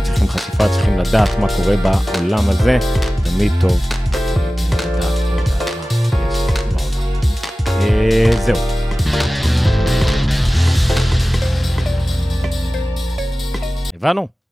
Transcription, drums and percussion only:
0.09 closed hi-hat
0.16 kick, open hi-hat, tambourine
0.30 closed hi-hat, tambourine
0.38 clap, tambourine
0.53 kick, closed hi-hat
0.61 clap, open hi-hat, tambourine
0.75 closed hi-hat, tambourine
0.82 kick, tambourine
1.05 open hi-hat, tambourine
1.19 kick, cross-stick, closed hi-hat
1.27 clap, tambourine
1.41 closed hi-hat
1.49 open hi-hat, tambourine
1.63 closed hi-hat, tambourine
1.71 tambourine
1.85 cross-stick, closed hi-hat
1.93 kick, open hi-hat, tambourine
2.07 closed hi-hat, tambourine
2.15 clap, tambourine
2.29 closed hi-hat
2.37 open hi-hat, tambourine
2.51 closed hi-hat, tambourine
2.59 kick, tambourine
2.81 open hi-hat, tambourine
2.95 kick, cross-stick, closed hi-hat, tambourine
3.02 clap, tambourine
3.18 kick, closed hi-hat
3.25 open hi-hat, tambourine
3.40 closed hi-hat, tambourine
3.48 tambourine
3.62 closed hi-hat
3.69 kick, open hi-hat, tambourine
3.83 closed hi-hat, tambourine
3.92 clap
4.06 kick, closed hi-hat
4.13 clap, open hi-hat, tambourine
4.27 closed hi-hat, tambourine
4.36 kick, tambourine
4.58 open hi-hat, tambourine
4.72 kick, cross-stick, closed hi-hat, tambourine
4.80 clap, tambourine
4.94 closed hi-hat
5.01 open hi-hat, tambourine
5.16 closed hi-hat, tambourine
5.25 tambourine
5.38 cross-stick, closed hi-hat
5.46 kick, open hi-hat, tambourine
5.60 closed hi-hat, tambourine
5.68 clap, tambourine
5.82 closed hi-hat
5.90 open hi-hat, tambourine
6.04 closed hi-hat, tambourine
6.12 kick, tambourine
6.34 open hi-hat, tambourine
6.49 kick, cross-stick, closed hi-hat, tambourine
6.56 clap, tambourine
6.71 kick, closed hi-hat
6.78 open hi-hat, tambourine
6.93 closed hi-hat, tambourine
7.01 tambourine
7.15 closed hi-hat
7.22 kick, open hi-hat, tambourine
7.37 closed hi-hat, tambourine
7.44 clap, tambourine
7.59 kick, closed hi-hat
7.67 clap, open hi-hat, tambourine
7.80 closed hi-hat, tambourine
7.89 kick, tambourine
8.11 open hi-hat, tambourine
8.25 kick, cross-stick, closed hi-hat, tambourine
8.32 clap, tambourine
8.47 closed hi-hat
8.55 open hi-hat, tambourine
8.69 closed hi-hat, tambourine
8.77 tambourine
8.91 cross-stick, closed hi-hat
8.99 kick, open hi-hat, tambourine
9.13 closed hi-hat, tambourine
9.21 clap, tambourine
9.35 closed hi-hat
9.43 open hi-hat, tambourine
9.57 closed hi-hat, tambourine
9.64 kick, tambourine
9.87 open hi-hat, tambourine
10.01 kick, cross-stick, closed hi-hat, tambourine
10.09 clap, tambourine
10.23 kick, closed hi-hat
10.31 open hi-hat, tambourine
10.45 closed hi-hat, tambourine
10.54 tambourine
10.67 cross-stick, closed hi-hat
10.75 kick, open hi-hat, tambourine
10.90 closed hi-hat, tambourine
10.97 cross-stick, clap
11.12 kick, cross-stick, closed hi-hat
11.20 open hi-hat, tambourine
11.33 cross-stick, closed hi-hat, tambourine
11.42 crash, tambourine
11.55 tambourine
11.64 tambourine
11.78 cross-stick, tambourine
11.86 tambourine
12.00 tambourine
12.07 tambourine
12.22 tambourine
12.30 tambourine
12.44 cross-stick
12.52 tambourine
12.66 tambourine
12.73 tambourine
12.96 tambourine
13.10 tambourine
13.18 tambourine
13.32 tambourine
13.39 tambourine
13.54 cross-stick, tambourine
13.63 tambourine
13.77 tambourine
13.85 tambourine

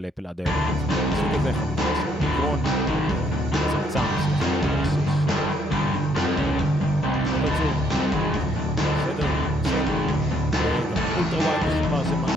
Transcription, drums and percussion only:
0.46 kick, open hi-hat
0.69 open hi-hat
0.90 snare, open hi-hat
1.01 snare
1.12 kick, open hi-hat
1.33 kick, open hi-hat
1.56 open hi-hat
1.77 snare, open hi-hat
2.00 open hi-hat
2.21 kick, open hi-hat
2.43 open hi-hat
2.65 snare, open hi-hat
2.87 kick, open hi-hat
3.09 kick, open hi-hat
3.32 open hi-hat
3.53 snare, open hi-hat
3.75 open hi-hat
3.97 kick, crash
4.19 open hi-hat
4.41 snare, open hi-hat
4.63 kick, open hi-hat
4.84 kick, open hi-hat
4.96 snare
5.07 open hi-hat
5.28 snare, open hi-hat
5.50 open hi-hat
5.72 kick, open hi-hat
5.94 open hi-hat
6.16 snare, open hi-hat
6.37 kick, open hi-hat
6.59 kick, open hi-hat
6.81 open hi-hat
7.03 high tom
7.14 kick
7.25 snare
7.35 floor tom
7.46 kick, open hi-hat, crash
7.68 open hi-hat
7.90 snare, open hi-hat
8.12 kick, open hi-hat
8.34 kick, open hi-hat
8.55 open hi-hat
8.77 snare, open hi-hat
8.99 open hi-hat
9.21 kick, open hi-hat
9.44 open hi-hat
9.64 snare, open hi-hat
9.76 snare
9.87 kick, open hi-hat
10.08 kick, open hi-hat
10.20 snare
10.30 open hi-hat
10.52 snare, open hi-hat
10.74 open hi-hat
10.96 kick, crash
11.18 open hi-hat
11.40 snare, open hi-hat
11.51 snare
11.61 kick, open hi-hat
11.83 kick, open hi-hat
11.94 snare
12.05 open hi-hat
12.27 snare, open hi-hat

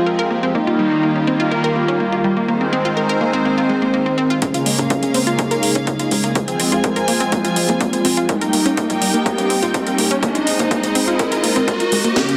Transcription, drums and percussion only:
4.42 kick, closed hi-hat
4.54 closed hi-hat
4.66 open hi-hat
4.79 closed hi-hat
4.90 kick, closed hi-hat
5.03 closed hi-hat
5.14 open hi-hat
5.27 closed hi-hat
5.39 kick, closed hi-hat
5.51 closed hi-hat
5.63 open hi-hat
5.75 closed hi-hat
5.87 kick, closed hi-hat
5.99 closed hi-hat
6.11 open hi-hat
6.24 closed hi-hat
6.35 kick, closed hi-hat
6.48 closed hi-hat
6.60 open hi-hat
6.72 closed hi-hat
6.84 kick, closed hi-hat
6.96 closed hi-hat
7.08 open hi-hat
7.20 closed hi-hat
7.32 kick, closed hi-hat
7.45 closed hi-hat
7.56 open hi-hat
7.69 closed hi-hat
7.81 kick, closed hi-hat
7.93 closed hi-hat
8.05 open hi-hat
8.29 kick, closed hi-hat
8.41 closed hi-hat
8.53 open hi-hat
8.66 closed hi-hat
8.77 kick, closed hi-hat
8.90 closed hi-hat
9.02 open hi-hat
9.14 closed hi-hat
9.26 kick, closed hi-hat
9.38 closed hi-hat
9.50 open hi-hat
9.62 closed hi-hat
9.74 kick, closed hi-hat
9.87 closed hi-hat
9.98 open hi-hat
10.11 closed hi-hat
10.23 kick, closed hi-hat
10.35 closed hi-hat
10.47 open hi-hat
10.59 closed hi-hat
10.71 kick, closed hi-hat
10.83 closed hi-hat
10.95 open hi-hat
11.08 closed hi-hat
11.19 kick, closed hi-hat
11.32 closed hi-hat
11.44 open hi-hat
11.56 closed hi-hat
11.68 kick, closed hi-hat
11.80 closed hi-hat
11.92 open hi-hat
12.04 closed hi-hat
12.16 kick, snare, closed hi-hat
12.29 closed hi-hat

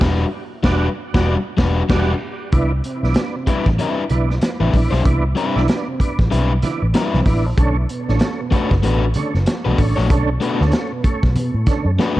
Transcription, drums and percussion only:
0.01 kick, snare, crash
0.64 kick, snare
1.14 kick, snare
1.58 kick, snare
1.89 kick, snare, crash
2.52 kick, closed hi-hat, muted conga
2.84 closed hi-hat
3.04 snare
3.14 snare, closed hi-hat, high conga
3.47 kick, closed hi-hat, muted conga
3.66 kick, snare
3.79 closed hi-hat, muted conga
4.10 closed hi-hat, muted conga, low conga
4.30 snare
4.41 snare, closed hi-hat, high conga
4.62 high conga
4.73 kick, open hi-hat
4.93 snare
5.05 kick, closed hi-hat, muted conga
5.37 closed hi-hat
5.57 snare
5.68 snare, closed hi-hat, high conga
6.00 kick, closed hi-hat
6.19 kick, snare
6.32 closed hi-hat, muted conga
6.62 snare, closed hi-hat, muted conga, low conga
6.94 snare, closed hi-hat, high conga
7.14 snare, high conga
7.25 kick, snare, open hi-hat
7.58 kick, closed hi-hat, muted conga
7.89 closed hi-hat
8.09 snare
8.19 snare, closed hi-hat, high conga
8.52 kick, closed hi-hat, muted conga
8.71 kick, snare
8.83 closed hi-hat, muted conga
9.14 closed hi-hat, muted conga, low conga
9.34 snare
9.46 snare, closed hi-hat, high conga
9.67 high conga
9.78 kick, open hi-hat
9.98 snare
10.10 kick, closed hi-hat, muted conga
10.42 closed hi-hat
10.61 snare
10.72 snare, closed hi-hat, high conga
11.04 kick, closed hi-hat
11.23 kick, snare
11.36 closed hi-hat, muted conga
11.66 kick, snare, closed hi-hat, muted conga, low conga
11.99 snare, high conga

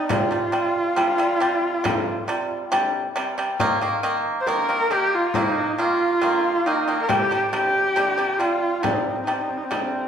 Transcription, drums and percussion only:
0.10 frame drum
0.76 frame drum
0.97 frame drum
1.42 frame drum
1.85 frame drum
2.51 frame drum
2.73 frame drum
3.60 frame drum
4.25 frame drum
4.47 frame drum
4.91 frame drum
5.34 frame drum
6.00 frame drum
6.22 frame drum
7.09 frame drum
7.53 frame drum
7.75 frame drum
7.97 frame drum
8.41 frame drum
8.84 frame drum
9.50 frame drum
9.72 frame drum

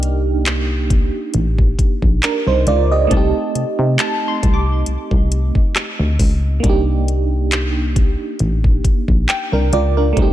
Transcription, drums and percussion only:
0.03 closed hi-hat
0.46 clap, closed hi-hat
0.90 kick, closed hi-hat
1.34 closed hi-hat
1.58 kick
1.79 kick, closed hi-hat
2.02 kick
2.23 clap, closed hi-hat
2.67 closed hi-hat
3.11 kick, closed hi-hat
3.55 closed hi-hat
3.99 clap, closed hi-hat
4.43 kick, closed hi-hat
4.86 closed hi-hat
5.11 kick
5.32 closed hi-hat
5.55 kick
5.76 cross-stick, clap, closed hi-hat
6.19 kick, open hi-hat
6.64 kick, closed hi-hat
7.08 closed hi-hat
7.52 clap, closed hi-hat
7.96 kick, closed hi-hat
8.39 closed hi-hat
8.64 kick
8.84 kick, closed hi-hat
9.08 kick
9.29 clap, closed hi-hat
9.73 closed hi-hat
10.17 kick, closed hi-hat

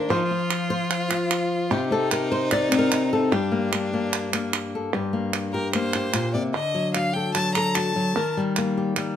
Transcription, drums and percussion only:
0.51 clap
0.91 clap
1.11 clap
1.31 clap
2.11 clap
2.51 clap
2.72 clap
2.92 clap
3.73 clap
4.13 clap
4.33 clap
4.53 clap
5.33 clap
5.73 clap
5.93 clap
6.14 clap
6.95 clap
7.35 clap
7.55 clap
7.75 clap
8.56 clap
8.96 clap

